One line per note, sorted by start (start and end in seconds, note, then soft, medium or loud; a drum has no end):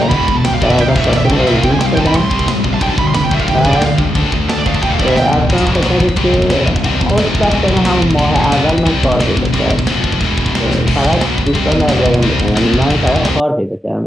0.02 0.09 A#5 loud
0.09 0.25 E1 loud
0.09 0.27 E2 medium
0.09 0.27 B2 loud
0.09 0.27 E3 loud
0.09 0.34 B5 loud
0.09 kick loud
0.09 crash medium
0.28 0.42 E1 medium
0.28 0.43 E2 medium
0.28 0.43 B2 medium
0.28 kick loud
0.37 0.45 A5 medium
0.44 0.59 B1 loud
0.44 0.60 E2 medium
0.44 0.60 B2 medium
0.44 0.53 G5 medium
0.44 snare loud
0.44 crash medium
0.54 0.62 F5 medium
0.61 0.76 E1 loud
0.61 0.77 E2 medium
0.61 0.78 B2 medium
0.61 0.78 E3 medium
0.61 0.71 D5 loud
0.61 kick medium
0.70 0.80 E5 loud
0.70 kick medium
0.78 0.93 D2 loud
0.78 0.93 E2 medium
0.78 0.94 B2 loud
0.78 0.88 G5 loud
0.78 kick loud
0.78 crash medium
0.89 0.96 F5 medium
0.95 1.10 E1 loud
0.95 1.11 E2 loud
0.95 1.12 B2 medium
0.95 1.12 E3 loud
0.95 1.05 E5 loud
0.95 kick loud
1.04 1.16 D5 medium
1.04 kick medium
1.12 1.26 G1 medium
1.12 1.28 E2 medium
1.12 1.28 B2 medium
1.12 snare loud
1.12 crash medium
1.16 1.22 E5 loud
1.25 1.31 G5 loud
1.29 1.43 C2 medium
1.29 1.45 C3 medium
1.29 1.45 G3 loud
1.29 1.46 C4 loud
1.29 1.39 A5 loud
1.29 kick loud
1.40 1.47 F5 loud
1.45 1.59 C2 loud
1.45 1.62 C3 medium
1.45 1.62 G3 medium
1.45 1.63 C4 loud
1.45 1.55 E5 medium
1.45 crash medium
1.56 1.63 F5 medium
1.63 1.77 C2 medium
1.63 1.78 C3 medium
1.63 1.78 G3 medium
1.63 1.71 G5 medium
1.63 kick loud
1.72 1.80 G#5 medium
1.78 1.93 C2 loud
1.78 1.95 C3 medium
1.78 1.95 G3 loud
1.78 1.85 G5 loud
1.78 snare loud
1.78 crash medium
1.87 1.94 F5 medium
1.94 2.11 C2 loud
1.94 2.12 C3 medium
1.94 2.13 G3 loud
1.94 2.13 C4 loud
1.94 1.98 G5 medium
1.94 kick medium
2.00 2.06 A5 loud
2.06 2.15 B5 loud
2.06 kick medium
2.14 2.27 A2 loud
2.14 2.29 C3 medium
2.14 2.29 G3 loud
2.14 2.48 C6 loud
2.14 kick loud
2.14 crash medium
2.30 2.44 C2 loud
2.30 2.46 C3 loud
2.30 2.46 G3 loud
2.30 2.46 C4 loud
2.30 kick medium
2.39 kick medium
2.46 2.60 A2 medium
2.46 2.62 C3 medium
2.46 2.62 G3 medium
2.46 snare loud
2.46 crash medium
2.64 2.78 A#1 medium
2.64 2.79 C3 medium
2.64 2.79 G3 medium
2.64 kick medium
2.74 2.81 A5 loud
2.80 2.95 B1 loud
2.80 2.95 G2 loud
2.80 2.96 D3 loud
2.80 2.96 G3 loud
2.80 2.89 G5 medium
2.80 kick loud
2.80 crash medium
2.90 2.98 A5 loud
2.96 3.11 B1 loud
2.96 3.12 G2 medium
2.96 3.12 D3 medium
2.96 3.06 B5 loud
2.96 kick loud
3.07 3.14 C6 loud
3.14 3.28 F1 loud
3.14 3.29 G2 medium
3.14 3.29 D3 loud
3.14 3.23 B5 loud
3.14 snare loud
3.14 crash medium
3.24 3.31 G5 medium
3.31 3.45 B1 loud
3.31 3.47 G2 medium
3.31 3.47 D3 loud
3.31 3.47 G3 loud
3.31 3.41 E5 loud
3.31 kick medium
3.40 3.48 F5 loud
3.40 kick medium
3.48 3.62 A1 loud
3.48 3.63 G2 medium
3.48 3.64 D3 medium
3.48 3.57 G5 loud
3.48 kick loud
3.48 crash medium
3.58 3.65 B4 medium
3.65 3.79 B1 medium
3.65 3.80 G2 loud
3.65 3.81 D3 loud
3.65 3.81 G3 loud
3.65 3.74 D5 loud
3.65 kick loud
3.73 3.82 G5 loud
3.73 kick medium
3.81 3.95 D2 medium
3.81 3.97 G2 medium
3.81 3.97 D3 medium
3.81 3.93 F5 loud
3.81 snare loud
3.81 crash medium
3.98 4.12 C#2 medium
3.98 4.13 G2 medium
3.98 4.14 D3 medium
3.98 kick medium
4.15 4.29 D2 loud
4.15 4.31 D3 medium
4.15 4.32 A3 loud
4.15 4.32 D4 loud
4.15 kick loud
4.15 crash medium
4.32 4.46 D2 loud
4.32 4.47 D3 medium
4.32 4.48 A3 medium
4.32 kick loud
4.48 4.62 D2 loud
4.48 4.64 D3 medium
4.48 4.64 A3 medium
4.48 4.57 A5 loud
4.48 snare loud
4.48 crash medium
4.58 4.66 D5 medium
4.66 4.79 D2 loud
4.66 4.81 D3 medium
4.66 4.82 A3 loud
4.66 4.82 D4 medium
4.66 4.75 F5 loud
4.66 kick loud
4.74 4.83 A5 loud
4.74 kick medium
4.82 4.96 E1 medium
4.82 4.98 E2 loud
4.82 4.98 B2 loud
4.82 4.98 E3 loud
4.82 4.91 G5 medium
4.82 kick loud
4.82 crash medium
4.90 4.99 F5 medium
4.99 5.13 E1 medium
4.99 5.15 E2 medium
4.99 5.16 B2 medium
4.99 5.16 E3 loud
4.99 5.07 D5 loud
4.99 kick loud
5.08 5.16 E5 loud
5.08 kick medium
5.16 5.30 D2 medium
5.16 5.31 E2 medium
5.16 5.32 B2 medium
5.16 5.26 G5 loud
5.16 snare medium
5.33 5.47 E1 medium
5.33 5.48 E2 medium
5.33 5.48 B2 medium
5.33 floor tom loud
5.49 5.81 E1 medium
5.49 5.83 E2 medium
5.49 5.82 B2 medium
5.49 5.83 E3 loud
5.49 kick loud
5.49 china medium
5.67 kick medium
5.75 kick medium
5.82 6.00 B1 loud
5.82 6.00 B2 loud
5.82 6.00 F#3 loud
5.82 6.00 B3 loud
5.82 snare loud
5.82 china medium
6.00 muted distorted electric guitar stroke medium
6.00 muted picked electric bass stroke soft
6.00 kick loud
6.09 kick medium
6.16 6.32 C2 loud
6.16 6.33 C3 medium
6.16 6.33 G3 loud
6.16 6.34 C4 loud
6.16 kick loud
6.16 china medium
6.33 6.49 E1 medium
6.33 6.47 E2 medium
6.33 6.47 B2 medium
6.33 kick loud
6.42 kick medium
6.50 6.67 E1 medium
6.50 6.66 E2 medium
6.50 6.66 B2 medium
6.50 6.68 E3 loud
6.50 snare loud
6.50 china medium
6.67 6.83 E1 medium
6.67 6.81 E2 medium
6.67 6.81 B2 medium
6.67 kick medium
6.76 kick medium
6.84 7.00 C2 loud
6.84 7.00 C3 medium
6.84 7.01 G3 loud
6.84 7.01 C4 loud
6.84 kick loud
6.84 china medium
7.01 7.17 E1 medium
7.01 7.15 E2 medium
7.01 7.15 B2 medium
7.01 kick medium
7.10 kick loud
7.18 7.50 F1 loud
7.18 7.51 F2 loud
7.18 7.51 C3 loud
7.18 7.51 F3 loud
7.18 snare loud
7.18 china medium
7.35 kick loud
7.43 kick medium
7.51 7.83 E1 loud
7.51 7.85 E2 loud
7.51 7.85 B2 loud
7.51 7.85 E3 loud
7.51 kick loud
7.51 china medium
7.68 kick loud
7.77 kick medium
7.85 8.01 C2 loud
7.85 8.01 C3 medium
7.85 8.02 G3 medium
7.85 8.02 C4 loud
7.85 snare loud
7.85 china medium
8.02 8.18 E1 medium
8.02 8.15 E2 medium
8.02 8.15 B2 medium
8.02 kick medium
8.11 kick medium
8.18 8.50 E1 medium
8.18 8.52 E2 medium
8.18 8.50 B2 loud
8.18 8.51 E3 loud
8.18 kick loud
8.18 china medium
8.36 kick loud
8.44 kick medium
8.51 8.69 B1 loud
8.51 8.68 B2 loud
8.51 8.68 F#3 loud
8.51 8.69 B3 loud
8.51 snare loud
8.51 china medium
8.69 muted distorted electric guitar stroke medium
8.69 muted picked electric bass stroke soft
8.69 kick loud
8.78 kick medium
8.86 9.02 C2 loud
8.86 9.02 C3 medium
8.86 9.03 G3 loud
8.86 9.03 C4 loud
8.86 kick loud
8.86 china medium
9.03 9.19 E1 medium
9.03 9.16 E2 medium
9.03 9.16 B2 medium
9.03 kick loud
9.12 kick medium
9.19 9.36 E1 loud
9.19 9.35 E2 loud
9.19 9.35 B2 loud
9.19 9.36 E3 loud
9.19 snare loud
9.19 china medium
9.36 9.52 E1 medium
9.36 9.50 E2 medium
9.36 9.50 B2 medium
9.36 kick medium
9.45 kick medium
9.53 9.69 C2 loud
9.53 9.69 C3 medium
9.53 9.70 G3 loud
9.53 9.70 C4 loud
9.53 kick loud
9.53 china medium
9.70 9.86 E1 medium
9.70 9.87 E2 medium
9.70 9.88 B2 medium
9.70 kick medium
9.79 kick loud
9.87 10.19 F1 loud
9.87 10.19 F2 loud
9.87 10.20 C3 loud
9.87 10.21 F3 loud
9.87 snare loud
9.87 china medium
10.04 kick medium
10.12 kick medium
10.20 10.52 E1 loud
10.20 10.53 E2 medium
10.20 10.54 B2 loud
10.20 10.54 E3 loud
10.20 kick loud
10.20 china medium
10.38 kick medium
10.46 kick medium
10.54 10.70 C2 loud
10.54 10.71 C3 medium
10.54 10.71 G3 loud
10.54 10.71 C4 loud
10.54 snare loud
10.54 china medium
10.71 10.87 E1 medium
10.71 10.85 E2 medium
10.71 10.85 B2 medium
10.71 snare medium
10.87 11.19 E1 loud
10.87 11.20 E2 loud
10.87 11.19 B2 loud
10.87 11.20 E3 loud
10.87 kick loud
10.87 china medium
10.87 crash loud
11.05 kick medium
11.13 kick loud
11.20 11.37 B1 loud
11.20 11.37 B2 loud
11.20 11.38 F#3 loud
11.20 11.38 B3 loud
11.20 snare loud
11.20 china medium
11.38 muted picked electric bass stroke soft
11.38 muted distorted electric guitar stroke medium
11.38 kick medium
11.47 kick medium
11.54 11.71 C2 loud
11.54 11.71 C3 medium
11.54 11.71 G3 loud
11.54 11.71 C4 loud
11.54 kick loud
11.54 china medium
11.72 11.88 E1 medium
11.72 11.85 E2 medium
11.72 11.86 B2 medium
11.72 kick loud
11.80 kick medium
11.88 12.04 E1 medium
11.88 12.04 E2 medium
11.88 12.04 B2 loud
11.88 12.05 E3 loud
11.88 snare loud
11.88 china medium
12.05 12.21 E1 medium
12.05 12.19 E2 medium
12.05 12.19 B2 medium
12.05 kick medium
12.14 kick medium
12.22 12.38 C2 loud
12.22 12.39 C3 medium
12.22 12.39 G3 loud
12.22 12.39 C4 loud
12.22 kick loud
12.22 china medium
12.40 12.55 E1 medium
12.40 12.55 E2 medium
12.40 12.56 B2 medium
12.40 kick medium
12.48 kick medium
12.55 12.87 F1 loud
12.55 12.88 F2 loud
12.55 12.89 C3 loud
12.55 12.89 F3 loud
12.55 snare loud
12.55 china medium
12.74 kick medium
12.82 kick medium
12.89 13.22 E1 loud
12.89 13.23 E2 loud
12.89 13.23 B2 loud
12.89 13.23 E3 loud
12.89 kick loud
12.89 china medium
13.07 kick medium
13.16 kick medium
13.23 13.39 C2 loud
13.23 13.40 C3 medium
13.23 13.40 G3 loud
13.23 13.40 C4 loud
13.23 snare loud
13.23 china medium